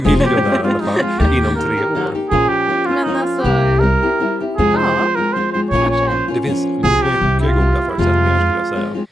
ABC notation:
X:1
M:3/4
L:1/16
Q:1/4=159
K:Fm
V:1 name="Trumpet"
A2 G4 F2 E2 F2 | G4 B6 z2 | A2 G4 F2 E2 F2 | G4 B6 z2 |
A2 c4 B2 c2 c2 | d2 d2 c2 z6 | A2 G4 F4- F =E | F8- F2 z2 |]
V:2 name="Nylon-string guitar"
[F,,C,F,A,CF]4 [F,A,CF]2 [F,A,CF]2 [F,A,CF]2 [F,A,CF]2 | [E,B,EG]4 [E,B,EG]2 [B,EG]2 [E,B,EG]2 [B,EG]2 | [B,,F,B,DF]4 [F,B,DF]2 [B,DF]2 [F,B,DF]4 | [C,G,C=EG]4 [G,CEG]2 [CEG]2 [G,CEG]2 [CEG]2 |
[F,,C,F,A,CF]4 [F,A,CF]2 [F,A,CF]2 [F,A,CF]2 [F,A,CF]2 | [B,,F,B,DF]4 [F,B,DF]2 [B,DF]2 [F,B,DF]4 | [C,F,CFG]4 [G,C=EG]2 [CEG]2 [G,CEG]4 | [F,,C,F,A,CF]4 [F,A,CF]4 [F,A,CF]2 [F,A,CF]2 |]
V:3 name="Upright bass" clef=bass
F,,,2 z8 z2 | E,,8 z4 | B,,,2 z8 z2 | C,,8 z4 |
F,,2 z8 z2 | B,,,8 z4 | C,,2 z2 C,,8 | F,,8 z4 |]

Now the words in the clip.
miljonär i alla fall inom tre år. Men alltså, eh, ja, kanske. Det finns mycket goda förutsättningar Mm. skulle jag säga.